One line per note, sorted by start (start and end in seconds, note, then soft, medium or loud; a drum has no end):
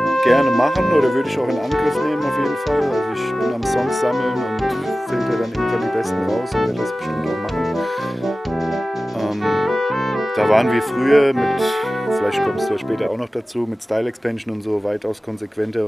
0.00 0.13 E4 medium
0.00 0.71 C5 loud
0.04 0.14 C4 medium
0.04 snare soft
0.17 snare soft
0.28 0.41 E2 loud
0.28 snare soft
0.41 snare soft
0.52 0.62 C4 medium
0.52 0.61 E4 medium
0.52 snare soft
0.75 1.02 A1 loud
0.75 1.01 C5 loud
0.75 kick medium
1.00 1.09 C4 medium
1.00 1.09 E4 medium
1.00 1.25 B4 loud
1.00 snare soft
1.23 1.37 G#1 loud
1.23 1.69 A4 medium
1.23 snare soft
1.46 1.56 C4 medium
1.46 1.56 E4 medium
1.46 snare soft
1.62 snare soft
1.69 1.98 F#1 loud
1.69 1.94 F#4 medium
1.69 1.92 A4 loud
1.69 kick medium
1.85 snare soft
1.94 2.04 A3 medium
1.94 2.04 F#4 medium
1.94 2.04 G4 medium
1.94 2.02 B4 loud
1.94 snare soft
2.01 2.09 A4 medium
2.01 2.10 C5 medium
2.08 2.21 G4 medium
2.08 2.22 B4 medium
2.19 2.45 C2 medium
2.19 2.45 A4 medium
2.19 2.45 C5 loud
2.19 snare soft
2.41 2.52 A3 medium
2.41 2.51 F#4 medium
2.41 2.71 G4 medium
2.41 2.69 B4 loud
2.41 snare soft
2.66 2.93 F#1 medium
2.66 2.82 F#4 medium
2.66 2.81 A4 loud
2.66 kick medium
2.79 2.93 E4 medium
2.79 2.92 G4 loud
2.79 snare soft
2.90 3.01 A3 medium
2.90 3.00 F#4 medium
2.90 3.18 F#4 medium
2.90 3.14 A4 loud
2.90 snare soft
3.13 3.41 C2 medium
3.13 3.51 F#4 loud
3.13 snare soft
3.17 3.53 C4 medium
3.39 3.48 A3 medium
3.39 3.49 F#4 medium
3.39 snare soft
3.61 3.88 F#1 loud
3.61 3.88 C4 medium
3.61 3.88 G4 loud
3.61 kick medium
3.76 snare soft
3.85 3.97 A3 medium
3.85 3.95 F#4 medium
3.85 4.11 F#4 medium
3.85 4.12 A4 loud
3.85 snare soft
4.10 4.37 C2 medium
4.10 4.35 F#4 medium
4.10 4.37 B4 loud
4.10 snare soft
4.33 4.45 A3 medium
4.33 4.43 F#4 medium
4.33 4.59 F#4 medium
4.33 4.59 A4 medium
4.33 snare soft
4.59 4.86 F#1 medium
4.59 4.74 C4 medium
4.59 4.73 G4 loud
4.59 kick medium
4.72 4.84 D#4 medium
4.72 4.84 F#4 medium
4.72 snare soft
4.83 4.93 A3 medium
4.83 5.12 E4 medium
4.83 4.93 F#4 soft
4.83 5.08 G4 loud
4.83 snare soft
5.06 5.34 C2 loud
5.06 5.46 C4 medium
5.06 5.44 E4 medium
5.06 snare soft
5.19 snare soft
5.30 5.41 A3 medium
5.30 5.41 F#4 medium
5.30 snare soft
5.42 snare soft
5.55 5.82 B1 medium
5.55 5.83 D#4 medium
5.55 5.82 F#4 loud
5.55 kick medium
5.67 snare soft
5.79 5.90 F#3 medium
5.79 5.89 D#4 medium
5.79 6.06 E4 medium
5.79 6.07 G4 loud
5.79 snare soft
6.04 6.31 F#2 loud
6.04 6.30 F#4 medium
6.04 6.30 A4 medium
6.04 snare soft
6.27 6.38 F#3 medium
6.27 6.37 D#4 medium
6.27 6.51 E4 medium
6.27 6.53 G4 medium
6.27 snare soft
6.52 6.79 B1 loud
6.52 6.63 F#4 medium
6.52 6.64 A4 loud
6.52 kick medium
6.64 snare soft
6.74 6.86 F#3 medium
6.74 6.84 D#4 medium
6.74 7.01 G4 medium
6.74 7.03 B4 loud
6.74 snare soft
7.00 7.28 D#2 medium
7.00 7.24 F#4 medium
7.00 7.25 C5 medium
7.00 snare soft
7.23 7.34 F#3 medium
7.23 7.33 D#4 medium
7.23 7.51 G4 medium
7.23 7.52 B4 medium
7.23 snare soft
7.49 7.76 E2 medium
7.49 7.73 E4 medium
7.49 7.74 A4 loud
7.49 kick medium
7.63 snare soft
7.73 7.83 G3 medium
7.73 7.82 E4 medium
7.73 7.98 G4 medium
7.73 7.99 B4 loud
7.73 snare soft
7.97 8.24 B1 medium
7.97 8.11 G4 medium
7.97 8.10 C5 medium
7.97 snare soft
8.21 8.31 G3 medium
8.21 8.31 E4 medium
8.21 8.49 F#4 medium
8.21 8.48 A4 medium
8.21 snare soft
8.45 8.72 E2 loud
8.45 9.19 E4 medium
8.45 9.18 G4 loud
8.45 kick medium
8.59 snare soft
8.70 8.80 G3 medium
8.70 8.80 E4 medium
8.70 snare soft
8.94 9.20 B1 medium
8.94 snare soft
9.07 snare soft
9.17 9.27 G3 medium
9.17 9.28 E4 soft
9.17 snare soft
9.30 snare soft
9.41 9.68 F#1 loud
9.41 9.68 F#4 loud
9.41 9.69 A4 loud
9.66 9.75 A3 medium
9.66 9.75 F#4 medium
9.66 9.93 G4 medium
9.66 9.94 B4 loud
9.89 10.16 C2 loud
9.89 10.15 A4 loud
9.89 10.18 C5 loud
10.13 10.23 A3 medium
10.13 10.23 F#4 medium
10.13 10.40 G4 medium
10.13 10.41 B4 loud
10.38 10.65 F#1 loud
10.38 10.52 F#4 medium
10.38 10.53 A4 loud
10.50 10.61 E4 medium
10.50 10.63 G4 medium
10.61 10.72 A3 medium
10.61 10.71 F#4 medium
10.61 10.87 F#4 medium
10.61 10.90 A4 loud
10.86 11.13 C2 medium
10.86 11.23 C4 medium
10.86 11.24 F#4 loud
11.09 11.19 A3 medium
11.09 11.19 F#4 medium
11.33 11.61 F#1 loud
11.33 11.57 C4 loud
11.33 11.58 G4 loud
11.57 11.67 A3 medium
11.57 11.68 F#4 medium
11.57 11.83 F#4 medium
11.57 11.85 A4 loud
11.83 12.09 C2 medium
11.83 12.07 F#4 medium
11.83 12.09 B4 medium
12.05 12.16 A3 medium
12.05 12.15 F#4 medium
12.05 12.33 F#4 medium
12.05 12.34 A4 loud
12.32 12.58 F#1 loud
12.32 12.46 C4 loud
12.32 12.47 G4 loud
12.45 12.59 D#4 medium
12.45 12.59 F#4 medium
12.54 12.64 A3 medium
12.54 12.74 E4 medium
12.54 12.66 F#4 medium
12.54 12.74 G4 loud
12.72 12.82 D#4 medium
12.72 12.82 F#4 soft
12.80 13.06 C2 medium
12.80 13.08 C4 medium
12.80 13.08 E4 medium
13.03 13.08 A3 medium
13.03 13.08 F#4 medium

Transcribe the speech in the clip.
gerne machen oder würde ich auch in Angriff nehmen auf jeden Fall. Also ich bin am Songs sammeln und filter dann irgendwann die besten raus und werde das bestimmt auch machen. Ähm, da waren wir früher mit, vielleicht kommst du ja später auch noch dazu, mit Style Expansion und so weitaus konsequenter